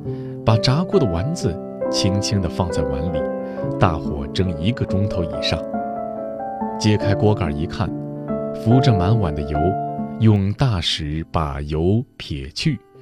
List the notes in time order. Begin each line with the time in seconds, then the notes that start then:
0.05 C3
0.47 G3 D5
0.92 C4 E5
1.41 G3
1.81 C5
1.85 C4 E4
2.31 G3
2.70 B4
2.76 C4
3.14 C5
3.20 G3
3.57 C#5
3.62 C#3 E4
4.05 A3
4.47 C#4
4.89 A3 C#5
5.11 D5
5.33 C#4 E5
5.73 A3 F5
5.96 E5
6.17 C#4 E5
6.39 G5
6.61 A3 A5
7.01 D3 F4 D5
7.45 A3
7.87 D3
8.28 A3 E5
8.70 D3 A4 F5
9.13 A3
9.55 D3 F5
9.98 A3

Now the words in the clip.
把炸过的丸子轻轻地放在碗里，大火蒸一个钟头以上。揭开锅盖一看，浮着满碗的油，用大匙把油撇去，